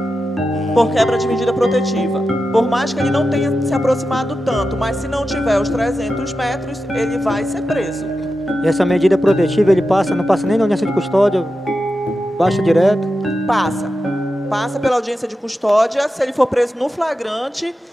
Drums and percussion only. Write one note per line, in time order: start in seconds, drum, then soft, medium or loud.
0.23 kendang slap soft
0.53 kendang slap soft
0.68 kendang low medium
0.84 kendang slap soft
0.98 kendang low medium
1.15 kendang slap soft
1.30 kendang high medium
1.47 kendang slap soft
1.62 kendang low medium
1.79 kendang slap soft
1.96 kendang high medium
2.13 kendang slap soft
2.30 kendang low medium
2.47 kendang slap soft
2.82 kendang slap soft
2.99 kendang high medium
3.18 kendang slap soft
3.35 kendang high medium
3.35 kendang low medium
3.54 kendang slap soft
3.72 kendang low medium
3.92 kendang slap soft
4.12 kendang high medium
4.31 kendang slap soft
5.10 kendang slap soft
5.30 kendang slap soft
5.30 kendang high medium
5.69 kendang slap soft
5.69 kendang high soft
5.69 kendang low medium
5.89 kendang slap soft
6.09 kendang low medium
6.30 kendang slap soft
6.50 kendang slap soft
6.69 kendang slap soft
6.89 kendang low medium
7.09 kendang slap soft
7.30 kendang high medium
7.30 kendang low medium
8.29 kendang slap soft
8.49 kendang slap soft
8.49 kendang high medium
8.89 kendang slap soft
8.89 kendang high medium
8.89 kendang low medium
9.08 kendang slap soft
9.28 kendang low medium
9.48 kendang slap soft
9.67 kendang slap soft
9.67 kendang low medium
9.88 kendang slap soft
10.08 kendang high medium
10.28 kendang slap soft
10.46 kendang high medium
10.46 kendang low medium
11.47 kendang slap soft
11.67 kendang slap soft
11.67 kendang high medium
12.07 kendang slap soft
12.07 kendang high medium
12.07 kendang low medium
12.27 kendang slap soft
12.45 kendang low medium
12.65 kendang slap soft
12.86 kendang slap soft
13.25 kendang low medium
13.46 kendang slap soft
13.66 kendang high medium
13.66 kendang low medium
14.65 kendang slap soft
14.85 kendang slap soft
14.85 kendang high medium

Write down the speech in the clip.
Hum. Por quebra de medida protetiva. Por mais que ele não tenha se aproximado tanto, mas se não tiver os 300 metros, ele vai ser preso. E essa medida protetiva, ele passa, não passa nem na audiência de custódia, baixa direto. Passa. Passa pela audiência de custódia, se ele for preso no flagrante,